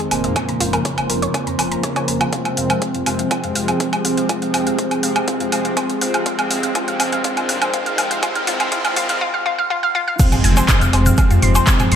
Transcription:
Already playing: F2 G#3 C4 D#4 A#4 C5
0.11 F1 A#2 D#3 G#3 A#3 C4 G#4, open hi-hat, low woodblock
0.24 D#5, closed hi-hat
0.36 C#3 F3 A#3 F4 A#4 C#6, kick, closed hi-hat, mid tom, low woodblock
0.49 A#5, closed hi-hat
0.60 F1 F4, open hi-hat
0.73 A#4, closed hi-hat, low woodblock
0.85 C#5, kick, closed hi-hat
0.98 F1, closed hi-hat, low woodblock
1.10 F1 A#4, mid tom, open hi-hat
1.22 C#5, closed hi-hat
1.34 C#5, kick, closed hi-hat, low woodblock
1.47 F2 A#5, closed hi-hat
1.59 F1 A#4, open hi-hat, low woodblock
1.72 C#3 F3 A#3 A#5, closed hi-hat
1.83 C#5, kick, closed hi-hat, mid tom
1.96 C#5, closed hi-hat, low woodblock
2.08 F1 C#3 F3 A#3 A#4, open hi-hat
2.21 F4, closed hi-hat, low woodblock
2.33 C3 F3 G#3 C4 F4 G4 G#4, kick, closed hi-hat, mid tom, riser
2.45 F5, closed hi-hat, low woodblock
2.57 F1 F5, open hi-hat
2.70 F5, closed hi-hat, low woodblock
2.82 C5, kick, closed hi-hat, mid tom
2.94 F1, closed hi-hat
3.06 F1 C3 C4 F5, mid tom, open hi-hat, low woodblock
3.19 F5, closed hi-hat
3.31 C3 F3 G#3 C4 F4, kick, closed hi-hat, mid tom, low woodblock
3.44 F2 F5, closed hi-hat
3.55 F1 F5, open hi-hat
3.68 F5, closed hi-hat, low woodblock
3.80 C5, kick, closed hi-hat, mid tom
3.93 closed hi-hat, low woodblock
4.05 F1 C3 C4 F5, open hi-hat
4.17 F5, closed hi-hat
4.29 C3 F3 G#3 C4 F4, kick, closed hi-hat, mid tom, low woodblock
4.42 F5, closed hi-hat
4.54 F1 F5, mid tom, open hi-hat, low woodblock
4.67 F5, closed hi-hat
4.79 C5, kick, closed hi-hat, mid tom
4.91 F1, closed hi-hat, low woodblock
5.03 F1 C3 C4 F5, open hi-hat
5.16 F5, closed hi-hat, low woodblock
5.28 C3 F3 G#3 C4 F4, kick, closed hi-hat, mid tom
5.40 F2 F5, closed hi-hat
5.52 F1 F5, open hi-hat, low woodblock
5.65 F5, closed hi-hat
5.77 C5, kick, closed hi-hat, mid tom, low woodblock
5.90 closed hi-hat
6.01 F1 C3 C4 F5, mid tom, open hi-hat
6.14 F5, closed hi-hat, low woodblock
6.26 C3 F3 G#3 C4 D#4 F4 A#4 C5, kick, closed hi-hat, mid tom
6.39 F5, closed hi-hat, low woodblock
6.51 F1 F5, open hi-hat, mid tom
6.63 F5, closed hi-hat
6.75 C3 F3 G#3 C4 F4, kick, closed hi-hat, mid tom, low woodblock
6.88 F1 F5, closed hi-hat
7.00 F1 F5, open hi-hat, mid tom, low woodblock
7.12 F5, closed hi-hat
7.24 C3 F3 G#3 C4 F4, kick, closed hi-hat, mid tom
7.37 F2 F5, closed hi-hat, low woodblock
7.49 F1 F5, mid tom, open hi-hat
7.62 F5, closed hi-hat, low woodblock
7.74 C3 F3 G#3 C4 F4, kick, closed hi-hat, mid tom
7.86 F5, closed hi-hat
7.98 F1 F5, open hi-hat, mid tom, low woodblock
8.11 F5, closed hi-hat
8.23 C3 F3 G#3 A#3 C4 F4 A#4, kick, closed hi-hat, mid tom, low woodblock
8.35 F5, closed hi-hat, mid tom
8.47 F1 C3 F3 G#3 C4 F4, open hi-hat, mid tom
8.60 F5, closed hi-hat, mid tom, low woodblock
8.72 C3 F3 G#3 C4 F4, kick, closed hi-hat, mid tom
8.85 F1 F5, closed hi-hat, mid tom, low woodblock
8.96 F1 C3 F3 G#3 C4 F4, mid tom, open hi-hat
9.09 F5, closed hi-hat, mid tom
9.21 F4
9.34 F5
9.46 F4
9.58 F5
9.70 F4
9.83 F5
9.95 F4
10.08 F5
10.19 C3 F3 G#3 C4 F4 G4 G#4, kick, closed hi-hat, crash, impact, shaker
10.32 closed hi-hat, mid tom, low woodblock, shaker
10.44 F1 G#5, open hi-hat
10.57 C5, closed hi-hat, low woodblock, shaker
10.68 G#5, kick, clap, closed hi-hat, mid tom, shaker
10.81 F1 F5, closed hi-hat, shaker
10.93 F1 C3 C4 C5, open hi-hat, low woodblock
11.06 F5, closed hi-hat, mid tom, shaker
11.17 F5, kick, closed hi-hat, low woodblock, shaker
11.31 F2 F4, closed hi-hat, shaker
11.42 F1 C6, mid tom, open hi-hat
11.55 C5, closed hi-hat, low woodblock, shaker
11.67 G#5, kick, clap, closed hi-hat, shaker
11.80 closed hi-hat, mid tom, low woodblock, shaker
11.92 F1 G#2 F3 G#3 C4 C6, open hi-hat

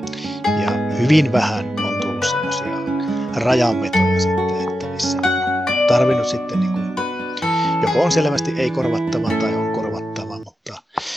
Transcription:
Already playing: D3 C#4 A4
0.03 F#4
0.24 C#4
0.44 G#2 G#4
0.69 B3
0.91 D4
1.12 B3
1.34 G#3
1.56 B3
1.77 D4 D5
1.99 B3
2.21 C#3 B4
2.43 C#4
2.65 E4
2.87 C#4
3.08 G#3
3.28 C#4
3.50 E4
3.72 C#4
3.93 F#2 A4
4.16 C#4
4.38 F#4
4.59 C#4
4.82 C#3
5.03 C#4
5.23 F#4 F#5
5.47 C#4
5.67 B2 D5
5.89 D4
6.11 F#4
6.32 D4
6.53 F#3
6.76 D4
6.97 F#4 B4
7.19 D4
7.42 E3 A4
7.64 C#4
7.87 E4 G#4
8.11 C#4
8.34 E3
8.58 D4
8.82 E4
9.07 D4
9.26 A2 C#4 E4 A4

